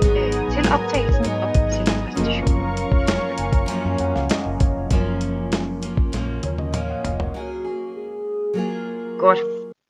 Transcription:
<<
  \new Staff \with { instrumentName = "Analog synth pad" } { \time 4/4 \key fis \major \tempo 4 = 98 << { <b dis'''>2.~ <b dis'''>8 <ais' eis'' cis'''>8~ | <ais' eis'' cis'''>1 | r1 | r1 | } \\ { <gis'' ais''>1~ | <gis'' ais''>1 | r1 | r1 | } >> }
  \new Staff \with { instrumentName = "Soft synth lead" } { \time 4/4 \key fis \major gis'4 ais'8. cis''16 dis''4. dis''8 | cis''2. r4 | r1 | fis'4 gis'4 ais'4 ais'4 | }
  \new Staff \with { instrumentName = "Synth keys" } { \time 4/4 \key fis \major << { r1 | r4. gis''16 ais''16 gis''8 fis''16 eis''16 dis''8 cis''8 | r2 r8 <ais' cis''>16 dis''16 <cis'' eis''>16 <dis'' fis''>16 dis''16 <ais' cis''>16~ | <ais' cis''>16 r2. r8. | } \\ { <fis ais b dis' gis'>2.~ <fis ais b dis' gis'>8 <fis cis' eis' gis' ais'>8~ | <fis cis' eis' gis' ais'>2.~ <fis cis' eis' gis' ais'>8 r8 | <fis cis' eis' ais'>1 | r1 | } >> }
  \new Staff \with { instrumentName = "Steel-string acoustic guitar" } { \time 4/4 \key fis \major <gis, fis b dis'>4 <gis, fis b dis'>4 <gis, fis b dis'>4. <fis, eis ais cis'>8~ | <fis, eis ais cis'>4 <fis, eis ais cis'>4 <fis, eis ais cis'>2 | <fis, eis ais cis'>4. <eis ais cis'>8 <fis, eis ais cis'>4 <eis ais cis'>4 | <fis ais gis'>8 <ais gis'>4. <fis ais eis' gis'>2 | }
  \new Staff \with { instrumentName = "Fingered electric bass" } { \clef bass \time 4/4 \key fis \major gis,,8. ais,,8 r16 gis,,8 gis,8 gis,,4 fis,,8 | fis,,8. eis,,8 r16 fis,,8 r16 fis,16 eis,16 cis,16 r16 fis,,16 fis,,16 eis,,16 | fis,,2 ais,,8 dis,4 eis,,8 | r1 | }
  \new DrumStaff \with { instrumentName = "Drums" } \drummode { \time 4/4 <hh bd>8 hh8 <hh sn>8 hh16 bd16 hh8 <hh bd>16 sn16 <hh sn>8 hh8 | <hh bd>8 hh16 bd16 <hh sn>8 hh16 <hh bd>16 hh8 hh16 sn16 <hh sn>8 <hh bd>8 | <hh bd>8 hh8 <hh sn>8 hh16 bd16 <hh sn>8 <hh tommh>16 tommh16 <hh toml>8 <hh tomfh>16 tomfh16 | r4 r4 r4 r4 | }
>>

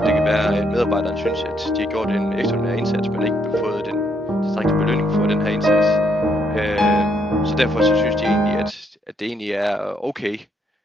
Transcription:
<<
  \new Staff \with { instrumentName = "Grand piano" } { \time 4/4 \key ees \major \tempo 4 = 55 ees''2. r4 | \key aes \major r4 ees''4 aes''4. g''8 | }
  \new Staff \with { instrumentName = "Grand piano" } { \clef bass \time 4/4 \key ees \major \tuplet 3/2 { ees,8 g8 ees'8 bes'8 ees'8 g8 bes,8 g8 ees'8 bes'8 ees'8 g8 } | \key aes \major aes,,8 aes8 <ees' c''>8 ees,8 aes8 ees,8 <ees' c''>8 aes8 | }
>>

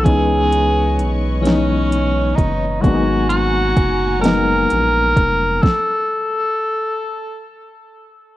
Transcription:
<<
  \new Staff \with { instrumentName = "String section" } { \time 6/8 \key aes \dorian \tempo 4. = 43 <b' des'' ees'' des'''>2. | <ges'' aes'' bes''>2. | r2. | }
  \new Staff \with { instrumentName = "Tenor saxophone" } { \time 6/8 \key aes \dorian aes'4 r8 des'4 ees'8 | ges'8 ges'4 bes'4. | a'2 r4 | }
  \new Staff \with { instrumentName = "Reed electric piano" } { \time 6/8 \key aes \dorian <fes aes ces' des' ees'>4 r8 <fes aes ces' des' ees'>4 r8 | <ges aes bes ces' d' ees'>4 r8 <ges aes bes ces' ees'>4 r8 | r2. | }
  \new Staff \with { instrumentName = "Analog synth bass" } { \clef bass \time 6/8 \key aes \dorian des,4 ces,4. ges,,8 | aes,,4 ges,,4 bes,,8 f,,8 | r2. | }
  \new DrumStaff \with { instrumentName = "Drums" } \drummode { \time 6/8 <hh bd>8 hh8 hh8 <hh sn>8 hh8 <hh bd>8 | <hh bd>8 hh8 <hh bd>8 <hh sn>8 hh8 <hh bd>8 | <bd sn>4. r4. | }
>>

